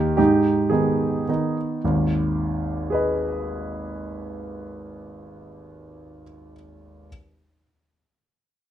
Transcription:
grand piano
Already playing: D#2 D#3 A#3 D#4 G4
0.17 G#2 D#4 G4
0.70 D#3 B3 D#4 G#4
1.29 D#3 B3 D#4
1.84 G#1 D#2
2.90 G#4 B4
2.94 D#5

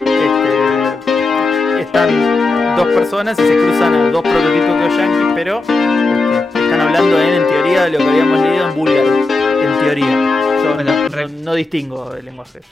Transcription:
analog polysynth
0.06 C4 D#4 G#4 C5
1.07 C4 D#4 G#4 C5
1.94 C4 D#4 G#4 D#5
2.08 A#3 D4 G4 A#4
3.38 A#3 D4 G4 A#4
4.24 A#3 D4 G4 A#4
4.39 A#3 D4 F4 A#4
5.69 A#3 D4 F4 C5
6.55 A#3 D4 F4 A#4
6.98 C4 D4 G4 C5
7.99 C4 D4 G4 C5
8.86 C4 D4 G4 C5
9.29 C4 D#4 G#4 C5
10.01 C4 D#4 G#4 C5
10.88 C4 D#4 G#4 C5

